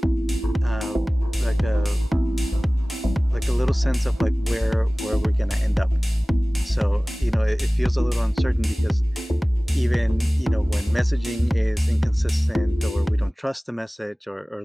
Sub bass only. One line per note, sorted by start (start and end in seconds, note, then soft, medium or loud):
0.03 0.36 A1 medium
0.43 0.51 A1 medium
0.95 1.03 A1 medium
1.33 1.66 A1 medium
1.73 2.05 A1 medium
2.12 2.44 A1 loud
2.52 2.60 A1 medium
3.04 3.12 A1 medium
3.42 3.75 A1 medium
3.82 4.14 A1 medium
4.20 4.53 A1 medium
4.60 4.68 A1 medium
5.12 5.21 A1 medium
5.51 5.83 A1 medium
5.91 6.23 A1 medium
6.29 6.62 A1 loud
6.69 6.77 A1 medium
7.21 7.29 A1 medium
7.59 7.92 A1 medium
7.99 8.31 A1 medium
8.38 8.70 D2 loud
8.78 8.86 D2 medium
9.30 9.38 D2 medium
9.68 10.01 D2 medium
10.08 10.40 D2 medium
10.46 10.79 D2 loud
10.86 10.95 D2 medium
11.39 11.47 D2 medium
11.77 12.10 D2 medium
12.17 12.49 D2 medium
12.55 12.88 D2 loud
12.95 13.03 D2 medium